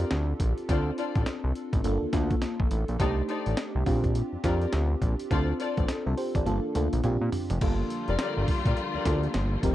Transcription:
Already playing: C4 D4 F4 G4 A4
0.00 closed hi-hat
0.11 D2, snare, closed hi-hat
0.40 A#1, kick, closed hi-hat
0.58 closed hi-hat
0.69 D2 C4 D4 F4 A4 C5 D5, kick, closed hi-hat
0.98 F4 A4 C5 D5, closed hi-hat
1.15 A1, kick, closed hi-hat
1.26 snare, closed hi-hat
1.44 C2
1.55 closed hi-hat
1.73 A1, kick, closed hi-hat
1.84 G1 A#3 D4 F4 A4, closed hi-hat
2.02 D2
2.13 D2 A#3 D4 F4 A4, kick, snare, closed hi-hat
2.31 kick, closed hi-hat
2.42 snare, closed hi-hat
2.60 A#1, kick
2.71 A1, closed hi-hat
2.88 A#1, closed hi-hat
3.00 C2 A3 D4 D#4 G4 A4 C5 D5, kick, closed hi-hat
3.28 D#4 A4 C5 D5, closed hi-hat
3.46 A1, closed hi-hat
3.57 snare, closed hi-hat
3.75 C2
3.86 A#1 C4 D4 F4 G4, kick, open hi-hat
4.04 kick, closed hi-hat
4.15 closed hi-hat
4.33 F2
4.44 F2 C4 D4 F4 G4 A#4 D5, kick, snare, closed hi-hat
4.61 closed hi-hat
4.73 D2, snare, closed hi-hat
5.01 A#1, kick, closed hi-hat
5.19 closed hi-hat
5.31 D2 C4 D4 F4 A4 C5 D5, kick, closed hi-hat
5.59 F4 A4 C5 D5, closed hi-hat
5.77 A1, kick, closed hi-hat
5.88 snare, closed hi-hat
6.06 C2 D4 A4
6.17 G4 C5, open hi-hat
6.35 A1 A4 D5, kick, closed hi-hat
6.46 G1 A#3 D4 F4 A4, closed hi-hat, high tom
6.75 D2 A#3 D4 F4 A4, closed hi-hat, mid tom
6.93 A#1, closed hi-hat, mid tom
7.03 A#1 C4 D4 F4 G4, closed hi-hat, mid tom
7.21 A#2
7.32 floor tom, open hi-hat
7.50 F1, closed hi-hat, floor tom
7.61 G1 D3 F3 G3 A#3 D4 F4 A4, kick, closed hi-hat, crash
7.90 closed hi-hat
8.08 F1 F4 G4 A#4 D5, closed hi-hat
8.19 F4 G4 A#4 D5, snare, closed hi-hat
8.37 G1
8.48 kick, open hi-hat
8.65 A#1 F4 G4 A#4 D5, kick, closed hi-hat
8.77 closed hi-hat
8.94 D2 F4 G4 A#4 D5
9.05 D2 A#3 D4 F4 A4, kick, snare, closed hi-hat
9.23 closed hi-hat
9.34 G1, snare, closed hi-hat
9.63 F1 C3 G3 C4 D#4 G4 A#4, kick, closed hi-hat

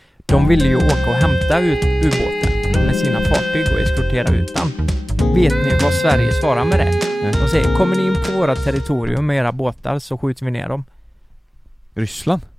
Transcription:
0.29 F1 F3 G#3 D#4 G5, kick, closed hi-hat
0.60 C5, closed hi-hat
0.80 C2, kick, closed hi-hat
0.90 C2, snare, clap, closed hi-hat
1.21 F2, kick, closed hi-hat
1.41 kick, closed hi-hat
1.52 G#4, closed hi-hat
1.72 C2
1.82 C2, kick, closed hi-hat
2.03 closed hi-hat
2.12 G#4, snare, clap, closed hi-hat
2.43 G#1, kick, snare, closed hi-hat
2.63 G1, closed hi-hat
2.73 F1 F3 G3 D#4 G4 C5, kick, closed hi-hat
2.81 G#3
3.05 closed hi-hat
3.25 G#1, kick, closed hi-hat
3.35 snare, clap, closed hi-hat
3.66 G#1, kick, closed hi-hat
3.86 kick, closed hi-hat
3.97 F1, closed hi-hat
4.27 F2, kick, closed hi-hat
4.48 closed hi-hat
4.57 D#2, snare, clap, closed hi-hat
4.79 D#2
4.88 kick, snare, closed hi-hat
5.09 G#1, closed hi-hat
5.18 A#1 D3 A#3 C4 G#4, kick, closed hi-hat
5.50 C5, closed hi-hat
5.70 F2, kick, closed hi-hat
5.80 F2, snare, clap, closed hi-hat
6.10 A#2, kick, clap, closed hi-hat
6.31 kick, closed hi-hat
6.41 G#4, closed hi-hat
6.62 F2
6.72 F2, kick, closed hi-hat
6.92 closed hi-hat
7.02 snare, clap, closed hi-hat
7.33 A#1 A#4, kick, snare, closed hi-hat
7.53 G#1, closed hi-hat
7.64 A#1 D3 A#3 C4 G#4, kick, closed hi-hat
7.94 closed hi-hat
8.15 C2, kick, closed hi-hat
8.25 snare, clap, closed hi-hat
8.56 C2, kick, open hi-hat
8.76 kick, snare, closed hi-hat
8.86 closed hi-hat
9.07 A#2
9.17 kick, closed hi-hat
9.38 A#2, closed hi-hat
9.47 snare, clap, closed hi-hat
9.68 F2
9.78 snare, closed hi-hat
9.98 G#1, snare, closed hi-hat

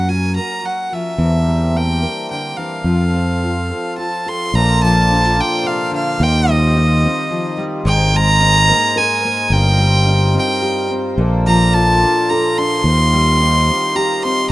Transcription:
Already playing: F#2 F#3 A#3 C#4 F#4 A#4 F#5
0.09 F#4 G#5
0.36 A#4 A#5
0.63 F#3 F#5
0.92 F3 E5
1.18 E2 E3 C4 D4 G4 A#4
1.46 G3
1.74 A#3 G5
2.02 A#4
2.31 D3 G5
2.57 E3 F5
2.84 F2 F3 F4 A4
3.14 C4
3.43 F4
3.70 A4
3.98 F4 A5
4.26 A4 C6
4.53 A#1 A#2 A#3 F4 A4 C5 D5 A#5
4.83 F3 A5
5.11 D4
5.24 F4
5.37 D4 G5
5.63 C3 F5
5.91 D3
5.96 F5
6.20 D#2 D#3 D#4 F4 G4 G5
6.47 G3 D#5
6.76 D#4
7.04 C4
7.30 F3
7.57 G3
7.85 G#1 G#2 G#3 D#4 G#4 A#4 G5
8.13 G#3 A#5
8.41 D#4
8.69 A#3
8.96 A#4 G#5
9.25 A#3
9.50 G1 G2 G3 D#4 F4 C5 G5
9.79 G3
10.06 D#4
10.34 C4
10.39 G5
10.62 G4
10.91 C4
11.18 A#1 A#2 A#3 A4 D5
11.47 F3 A#5
11.74 F4 A5
12.02 D4
12.29 A4 A#5
12.58 D4 C6
12.83 D#2 D#3 D#4 F4 G4 C5
13.13 G3
13.41 D#4
13.69 C4
13.95 G4 A#5
14.23 C4 C6
14.49 A#4

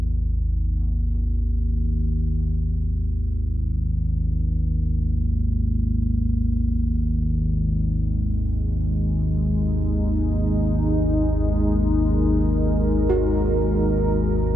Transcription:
Already playing: G#1 D#2 G#2 G#3
6.50 G#3
7.90 D#4
10.29 A#4
13.10 F#4

